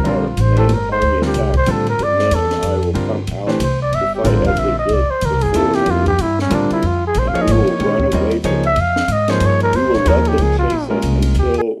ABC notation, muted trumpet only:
X:1
M:3/4
L:1/8
Q:"Swing" 1/4=186
K:Cmix
V:1 name="Muted trumpet"
F2 c A B c- | c G2 c A B | d2 A3 z | z4 c d |
e G c f e _e | d c B _A =A G | F G E ^C D E | [K:Bbdor] F A (3c f e d2- |
d4 z =e | f2 e c d B | c d B G A F- | F z3 G A |]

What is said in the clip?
our main army attacks, the men of Ai will come out to fight as they did before, and when and we will run away from them. We will let them chase us until